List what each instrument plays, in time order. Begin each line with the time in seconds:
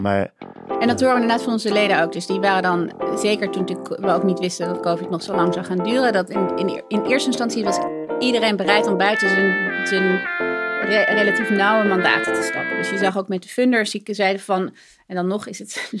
0.41 fingered electric bass F1
0.56 fingered electric bass E1
0.69 fingered electric bass F2, tine electric piano F3 A3 C4 E4 G4
1.00 tine electric piano E4 A4
1.14 tine electric piano F3 A3 C4 E4 A4, muted fingered electric bass stroke
1.28 fingered electric bass C2
1.56 muted fingered electric bass stroke
1.70 fingered electric bass F2, tine electric piano F3 A3 C4 E4 G4
2.29 tine electric piano F3 A3 C4 E4 A4
2.44 fingered electric bass E1
2.60 muted fingered electric bass stroke
2.72 fingered electric bass F1
2.88 fingered electric bass E1
3.00 fingered electric bass F2, tine electric piano F3 A3 C4 E4 G4
3.30 tine electric piano E4 A4
3.46 tine electric piano F3 A3 C4 E4 G4, muted fingered electric bass stroke
3.59 fingered electric bass C2
3.89 muted fingered electric bass stroke
4.03 fingered electric bass F2, tine electric piano F3 A3 C4 E4 G4
4.61 tine electric piano F3 A3 C4 E4 A4
4.75 fingered electric bass E1
4.91 muted fingered electric bass stroke
5.04 fingered electric bass F1
5.19 fingered electric bass E1
5.33 fingered electric bass F2, tine electric piano F3 A3 C4 E4 A4
5.62 tine electric piano E4 G4
5.77 tine electric piano F3 A3 C4 E4 A4, muted fingered electric bass stroke
5.91 fingered electric bass C2
6.20 muted fingered electric bass stroke
6.34 fingered electric bass F2, tine electric piano F3 A3 C4 E4 A4
6.93 tine electric piano F3 A3 C4 E4 A4
7.06 fingered electric bass D#2, tine electric piano F3 A#3 D4 D#4 G4
7.21 muted fingered electric bass stroke
7.34 fingered electric bass D#2
7.49 fingered electric bass D2
7.64 fingered electric bass D#3, tine electric piano F3 A#3 D4 D#4 F4
7.94 tine electric piano D#4 G4
8.07 tine electric piano F3 A#3 D4 D#4 A#4, muted fingered electric bass stroke
8.21 fingered electric bass A#1
8.50 muted fingered electric bass stroke
8.65 fingered electric bass D#3, tine electric piano F3 A#3 D4 D#4 A#4
9.12 muted trumpet A4
9.24 tine electric piano F3 A#3 D4 D#4 G4
9.38 fingered electric bass D2
9.53 muted fingered electric bass stroke
9.66 fingered electric bass F2, muted trumpet G4
9.94 tine electric piano F3 A3 C4 E4 G4, muted fingered electric bass stroke
10.10 fingered electric bass C2
10.25 tine electric piano E4 G4, muted trumpet F4, muted fingered electric bass stroke
10.40 fingered electric bass F2, tine electric piano F3 A3 C4 A4 E5
10.68 muted fingered electric bass stroke
10.83 fingered electric bass F2, muted trumpet A4
11.11 fingered electric bass F2, tine electric piano F3 A3 C4 E4 A4
11.41 muted trumpet G4, muted fingered electric bass stroke
11.56 fingered electric bass F2
11.69 tine electric piano F3 A3 C4 E4 G4
11.86 fingered electric bass A2, tine electric piano E4 G4
11.97 muted trumpet F4
12.27 fingered electric bass A2, tine electric piano F3 A3 C4 E4 A4
12.42 muted trumpet E4
12.56 fingered electric bass C2, tine electric piano E4 A4
12.71 tine electric piano F3 A3 C4 E4 A4
13.01 fingered electric bass D3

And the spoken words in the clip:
Maar, en dat horen we inderdaad van onze leden ook. Dus die waren dan, zeker toen we ook niet wisten dat COVID nog zo lang zou gaan duren, dat in, in, in eerste instantie was iedereen bereid om buiten zijn, zijn re, relatief nauwe mandaten te stappen. Dus je zag ook met de funders, die zeiden van, en dan nog is het